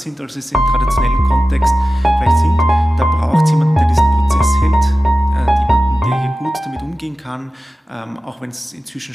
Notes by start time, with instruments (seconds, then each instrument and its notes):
0.55 808-style bass F1, upright piano C6
0.76 808-style bass G1
0.88 808-style bass F1, upright piano C#6
0.98 808-style bass F1, upright piano C6
1.19 808-style bass C2
1.31 upright piano A#5
1.62 upright piano A#5
2.05 upright piano G#5
2.26 808-style bass D#2, upright piano A#5
2.59 upright piano C6
2.69 upright piano G#5
3.02 upright piano C6
3.33 808-style bass D#3, upright piano A#5
3.76 808-style bass D#2, upright piano G#5
3.98 808-style bass C#2, upright piano A#5
4.30 upright piano C#6
4.40 808-style bass C#2, upright piano C6
4.62 808-style bass C#2
4.73 upright piano A#5
5.05 upright piano A#5
5.48 upright piano G#5
5.69 808-style bass C2, upright piano A#5
6.02 808-style bass C3, upright piano C6
6.12 upright piano G5
6.45 upright piano A#5
6.55 upright piano G5
6.76 808-style bass C2, upright piano G#5
6.98 upright piano A#5
7.09 808-style bass A#1
7.19 808-style bass C2, upright piano G5